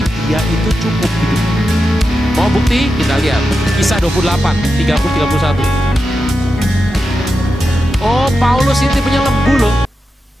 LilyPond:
<<
  \new Staff \with { instrumentName = "Cello" } { \time 6/8 \key cis \minor \tempo 4. = 61 r8 e4 fis8. gis16 a8 | b2 r4 | \key fis \mixolydian r8 gis8 ais8 cis'4 cis'8 | b4 gis8 fis4 r8 |
r8 ais8 cis'4~ cis'16 dis'16 cis'8 | }
  \new Staff \with { instrumentName = "Clean electric guitar" } { \clef bass \time 6/8 \key cis \minor a,8 e8 a8 cis'8 a8 cis'8 | cis,8 gis,8 cis8 eis8 cis8 eis8 | \key fis \mixolydian fis,8 ais8 cis'8 fis8 ais8 fis'8 | b,,8 b,8 fis8 fis,8 b,8 cis'8 |
fis,8 ais8 cis'8 fis8 ais8 fis'8 | }
  \new Staff \with { instrumentName = "Overdriven electric guitar" } { \clef bass \time 6/8 \key cis \minor <a, e a>8 <a, e a>8 <a, e a>8 <a, e a>8 <a, e a>8 <a, e a>8 | <cis, gis, cis>8 <cis, gis, cis>8 <cis, gis, cis>8 <cis, gis, cis>8 <cis, gis, cis>8 <cis, gis, cis>8 | \key fis \mixolydian <fis, cis fis>8 <fis, cis>8 <fis, cis>8 <fis, cis fis>8 <fis, cis>8 r8 | <b,, fis, b,>8 <b,, fis,>8 <b,, fis,>8 <b,, fis, b,>8 <b,, fis,>8 r8 |
<fis, cis fis>8 <fis, cis>8 <fis, cis>8 <fis, cis fis>8 <fis, cis>8 r8 | }
  \new Staff \with { instrumentName = "Picked electric bass" } { \clef bass \time 6/8 \key cis \minor a,,8 a,,8 a,,8 a,,8 a,,8 e,8 | cis,,8 cis,,8 cis,,8 cis,,8 cis,,8 b,,,8 | \key fis \mixolydian fis,,8 fis,,8 cis,8 fis,,8 fis,,8 fis,,8 | b,,,8 b,,,8 fis,,8 b,,,8 b,,,8 e,,8 |
fis,,8 fis,,8 cis,8 fis,,8 fis,,8 ais,,8 | }
  \new DrumStaff \with { instrumentName = "Drums" } \drummode { \time 6/8 <hh bd>8 hh8 <hh bd>8 <hh sn>8 hh8 hh8 | <hh bd>8 hh8 <hh bd>8 sn16 sn8 sn16 sn16 sn16 | <cymc bd>8 hh8 hh8 <hh bd sn>8 hh8 hh8 | <hh bd>8 hh8 hh8 <hh bd sn>8 hh8 hh8 |
<hh bd>8 hh8 hh8 <hh bd sn>8 hh8 hh8 | }
>>